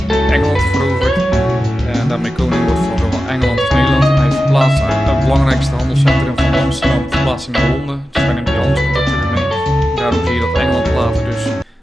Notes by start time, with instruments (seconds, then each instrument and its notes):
0.00 fingered electric bass C#2, ride
0.10 grand piano F#3 A3 C#4 E4 A4, lead electric guitar A4, hi-hat pedal, ride
0.29 kick, ride
0.41 fingered electric bass F#2, hi-hat pedal
0.55 lead electric guitar B4, kick, ride
0.60 snare
0.74 snare, hi-hat pedal, ride
0.90 ride
1.02 lead electric guitar C#5, muted fingered electric bass stroke, kick, hi-hat pedal
1.17 fingered electric bass F#3, ride
1.32 fingered electric bass A2, grand piano F#3 A3 C#4 E4 F#4, kick, hi-hat pedal, ride
1.47 fingered electric bass B2, ride
1.61 fingered electric bass A2, hi-hat pedal
1.79 kick, ride
1.94 snare, hi-hat pedal, ride
2.07 fingered electric bass E3, ride
2.22 muted fingered electric bass stroke, hi-hat pedal
2.39 fingered electric bass E3, kick, snare, ride
2.51 grand piano F#3 A3 C#4 E4 G#4, hi-hat pedal, ride
2.68 kick, ride
2.81 fingered electric bass F#3, hi-hat pedal
2.98 fingered electric bass F#2, kick, snare, ride
3.12 snare, hi-hat pedal, ride
3.27 muted fingered electric bass stroke, ride
3.41 fingered electric bass A2, lead electric guitar B4, kick, hi-hat pedal
3.58 lead electric guitar C#5, ride
3.70 fingered electric bass C#2, grand piano E3 B3 C#4 D#4 G#4, kick, hi-hat pedal, ride
3.86 fingered electric bass C#2, ride
4.00 fingered electric bass C#3, lead electric guitar D#5, snare, hi-hat pedal
4.17 kick, snare, ride
4.31 snare, hi-hat pedal, ride
4.45 fingered electric bass C#3, ride
4.61 lead electric guitar E5, hi-hat pedal
4.77 fingered electric bass G#1, kick, snare, ride
4.88 grand piano D#3 E3 B3 C#4 G#4, hi-hat pedal, ride
5.07 kick, ride
5.18 fingered electric bass C#2, hi-hat pedal
5.36 kick, snare, ride
5.50 snare, hi-hat pedal, ride
5.66 ride
5.80 muted fingered electric bass stroke, kick, hi-hat pedal
5.93 fingered electric bass C#3, ride
6.06 fingered electric bass C#2, grand piano B3 C#4 E4, lead electric guitar B4 C#5 E5, kick, snare
6.38 fingered electric bass C#2, grand piano B3 C#4 E4, lead electric guitar B4 C#5 E5, kick, snare
6.53 fingered electric bass C#2, grand piano B3 C#4 E4, lead electric guitar B4 C#5 E5, kick, snare
6.82 fingered electric bass C#2, grand piano B3 C#4 E4, lead electric guitar B4 C#5 E5, kick, snare
7.12 fingered electric bass C#2, grand piano B3 C#4 E4, lead electric guitar B4 C#5 E5, kick, snare
7.55 fingered electric bass C#2, grand piano B3 C#4 E4, lead electric guitar B4 C#5 E5, kick, snare
8.16 fingered electric bass C#2, grand piano B3 C#4 E4, lead electric guitar B4 C#5 E5, kick, snare
8.46 fingered electric bass F#2, grand piano C#3 F#3 A3 E4 A4, lead electric guitar C#5, kick, hi-hat pedal, ride
8.62 fingered electric bass C#2, ride
8.77 lead electric guitar B4, hi-hat pedal
8.93 lead electric guitar D5, ride
9.06 snare, hi-hat pedal, ride
9.22 fingered electric bass F#2, ride
9.35 fingered electric bass F#2, lead electric guitar C#5, hi-hat pedal
9.51 lead electric guitar A4, muted fingered electric bass stroke, ride
9.66 fingered electric bass C#2, hi-hat pedal, ride
9.82 kick, ride
9.96 lead electric guitar G#4, muted fingered electric bass stroke, hi-hat pedal
10.11 fingered electric bass E2, lead electric guitar A4, snare, ride
10.24 fingered electric bass E2, lead electric guitar B4, hi-hat pedal, ride
10.42 ride
10.55 grand piano F#3 A3 C#4 E4 G#4, lead electric guitar C#5, kick, hi-hat pedal
10.72 snare, ride
10.84 fingered electric bass D#2, grand piano F#3 A3 C#4 D#4 A4, kick, hi-hat pedal, ride
11.00 fingered electric bass A2, ride
11.15 kick, hi-hat pedal
11.32 snare, ride
11.45 snare, hi-hat pedal, ride
11.59 fingered electric bass D#2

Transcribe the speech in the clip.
Engeland verovert. En daarmee koning wordt van zowel Engeland als Nederland. Hij verplaatst het belangrijkste handelscentrum van Amsterdam verplaatst hij naar Londen. Dus hij neemt die handelscontacten weer mee. Daardoor zie je dat Engeland later dus